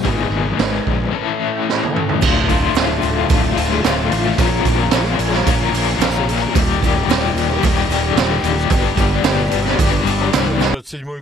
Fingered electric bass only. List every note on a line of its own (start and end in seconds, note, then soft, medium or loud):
0.05 0.24 G#1 medium
0.30 0.50 G#1 medium
0.59 0.79 G#1 medium
0.87 1.06 A#1 medium
2.23 2.68 D1 medium
2.74 2.98 D1 medium
3.03 3.25 D1 medium
3.30 3.53 D1 medium
3.57 3.80 D1 medium
3.85 4.07 D1 medium
4.11 4.34 A1 medium
4.38 4.61 A#1 medium
4.65 4.88 A#1 medium
4.93 5.15 A#1 medium
5.19 5.42 A#1 medium
5.46 5.69 A#1 medium
5.72 5.95 A#1 medium
5.98 6.45 A#1 medium
6.55 7.00 D#1 medium
7.08 7.31 D#1 medium
7.34 7.57 D#1 medium
7.64 7.86 D#1 medium
7.88 8.12 D#1 medium
8.16 8.39 D#1 medium
8.43 8.66 D#1 medium
8.70 8.93 G1 medium
8.97 9.20 G1 medium
9.24 9.47 G1 medium
9.52 9.75 G1 medium
9.78 10.01 G1 medium
10.05 10.28 G1 medium
10.34 10.74 C2 medium